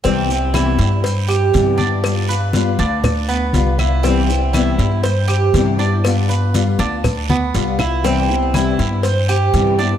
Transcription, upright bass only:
X:1
M:4/4
L:1/8
Q:1/4=120
K:C
V:1 name="Upright bass" clef=bass
C,,3 G,,3 G,,2- | G,,3 D,,3 C,,2- | C,,3 G,,3 G,,2- | G,,3 D,,3 C,,2- |
C,,3 G,,3 G,,2 |]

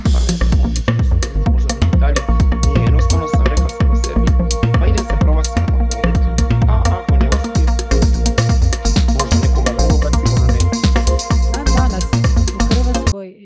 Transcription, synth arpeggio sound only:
X:1
M:4/4
L:1/16
Q:1/4=128
K:Bbm
V:1 name="Synth arpeggio sound"
B, z F, z2 B, z B, z F, z2 B, z B, z | F, z2 B, z B, z F, z2 B, z B, z F, z | z B, z B, z F, z2 B, z B, z F, z2 B, | z B, z F, z2 B, z B, z B, z2 B, A, B, |
z B, z2 B, z B, z B, z2 B, z B, z B, | z2 B, z B, z B, z2 B, z B, z B, z2 | B, z B, z B, z2 B, z B, z B, z2 B, z |]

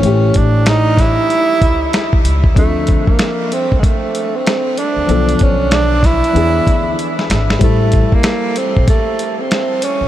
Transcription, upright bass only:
X:1
M:4/4
L:1/16
Q:"Swing 16ths" 1/4=95
K:Aphr
V:1 name="Upright bass" clef=bass
A,,,2 A,,,4- A,,, z3 ^C,,2 z2 C,,2 | D,,3 z4 C,, z6 z D,, | =B,,,2 B,,,4- B,,, z E,,2 D,,2 z2 ^G,,,2 | A,,,3 z4 B,,, z6 z B,,, |]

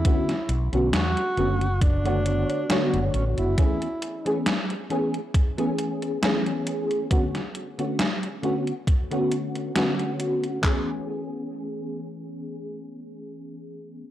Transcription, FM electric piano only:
X:1
M:4/4
L:1/16
Q:"Swing 16ths" 1/4=68
K:A
V:1 name="FM electric piano"
[D,A,B,CF] z2 [D,A,B,CF] z2 [D,A,B,CF] z2 [D,A,B,Fc]3 [D,A,B,Fc]4 | [E,A,B,CG] z2 [E,A,B,CG] z2 [E,A,B,CG] z2 [E,A,B,CG]3 [E,A,B,CG]4 | [D,A,B,CF] z2 [D,A,B,CF] z2 [D,A,B,CF] z2 [D,A,B,CF]3 [D,A,B,CF]4 | [E,A,B,CG]16 |]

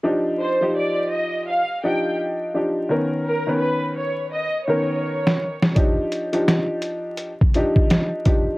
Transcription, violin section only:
X:1
M:4/4
L:1/8
Q:"Swing 16ths" 1/4=84
K:Eb
V:1 name="Violin section"
z c d e f g z2 | z ^A =B ^c ^d c3 | z8 |]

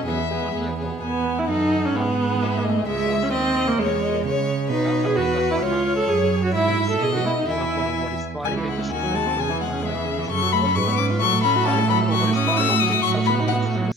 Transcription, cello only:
X:1
M:2/4
L:1/8
Q:1/4=130
K:E
V:1 name="Cello" clef=bass
E,,2 E,,2 | E,,2 F,,2 | G,,4 | C,,2 _E,,2 |
E,,2 C,2 | B,,2 E,,2 | C,,2 F,,2 | G,,2 B,,2 |
E,,3 z | [K:C#m] C,,2 D,,2 | E,,4 | F,,2 G,,2 |
A,,4- | [K:F#dor] A,,4 | A,,4 |]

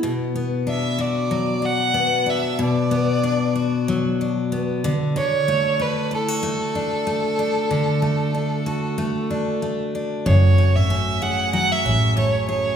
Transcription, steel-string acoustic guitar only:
X:1
M:4/4
L:1/16
Q:"Swing 16ths" 1/4=94
K:Dlyd
V:1 name="Steel-string acoustic guitar"
B,,2 B,2 D2 F2 F,2 D2 B,2 D2 | B,,2 B,2 D2 F2 F,2 D2 B,2 D,2 | D,2 A,2 D2 E F A,2 D2 A,2 D2 | D,2 A,2 D2 F2 A,2 D2 A,2 D2 |
F,,2 A,2 C2 G2 F,2 C2 A,2 G2 |]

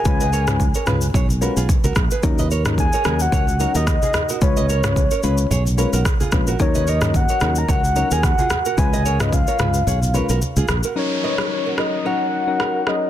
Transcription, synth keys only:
X:1
M:4/4
L:1/16
Q:"Swing 16ths" 1/4=110
K:Ebm
V:1 name="Synth keys"
[A,DFc] z2 [A,DFc] z2 [A,DFc] z3 [A,DFc] z4 z | [G,DEB] z2 [G,DEB] z2 [G,DEB] z3 [G,DEB] z4 z | [A,DFc] z2 [A,DFc] z2 [A,DFc] z3 [A,DFc] z3 [A,DFc] z | [G,DEB] z2 [G,DEB] z2 [G,DEB] z3 [G,DEB] z4 z |
[A,DFc] z2 [A,DFc] z2 [A,DFc] z3 [A,DFc] z4 z | [G,DEB]3 [G,DEB]3 [G,DEB]2 [G,DEB]3 [G,DEB]3 [G,DEB]2 |]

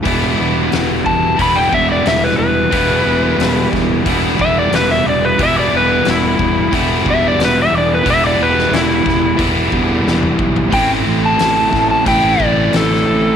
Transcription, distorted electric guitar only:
X:1
M:4/4
L:1/8
Q:1/4=90
K:Em
V:1 name="Distorted electric guitar"
[E,G,B,E]4 [E,G,B,E]4 | [E,G,B,E]4 [E,G,B,E]4 | [E,G,B,E]4 [E,G,B,E]4 | [E,G,B,E]4 [E,G,B,E]4 |
[A,,E,A,CE]4 [A,,E,A,CE]4 |]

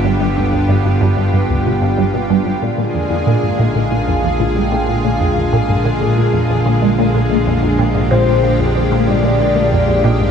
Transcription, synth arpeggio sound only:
X:1
M:4/4
L:1/16
Q:1/4=93
K:Bbmix
V:1 name="Synth arpeggio sound" clef=bass
G,, G,, D,, D,, G,, G,, G,, G,, G,, D,, =B,, G,, G,, B,, G,, G,, | B,, B,, F,, F,, B,, A,, B,, B,, B,, F,, F,, B,, A,, B,, B,, B,, | F,, F,, B,, A,, B,, B,, B,, F,, F,, B,, A,, B,, B,, B,, F,, F,, | B,, A,, B,, B,, B,, F,, F,, B,, A,, B,, B,, B,, F,, F,, B,, A,, |]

